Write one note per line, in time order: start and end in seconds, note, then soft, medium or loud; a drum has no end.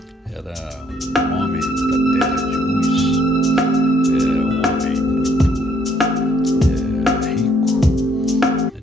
0.55 5.36 E3 medium
0.55 5.36 A3 medium
0.55 5.36 C4 medium
0.55 5.36 G4 medium
0.55 5.41 E6 medium
0.55 shaker soft
0.71 shaker soft
1.01 shaker medium
1.16 snare medium
1.16 shaker soft
1.62 shaker medium
1.77 shaker soft
1.92 shaker soft
2.21 snare medium
2.21 shaker medium
2.37 shaker soft
2.53 shaker soft
2.83 shaker medium
2.98 shaker soft
3.13 shaker soft
3.44 shaker medium
3.58 snare medium
3.58 shaker medium
3.74 shaker soft
4.04 shaker medium
4.20 shaker medium
4.64 snare medium
4.64 shaker medium
4.80 shaker soft
4.95 shaker soft
5.25 shaker medium
5.39 8.70 E3 medium
5.39 8.70 A3 medium
5.39 8.70 C4 medium
5.39 8.70 G4 medium
5.39 kick loud
5.39 shaker medium
5.55 shaker soft
5.86 shaker medium
6.00 snare medium
6.00 shaker medium
6.16 shaker soft
6.46 shaker medium
6.61 kick loud
6.61 shaker medium
6.77 shaker soft
7.06 snare medium
7.06 shaker medium
7.22 shaker soft
7.37 shaker soft
7.67 shaker medium
7.83 kick loud
7.83 shaker medium
7.98 shaker soft
8.28 shaker medium
8.42 snare medium
8.42 shaker soft
8.58 shaker soft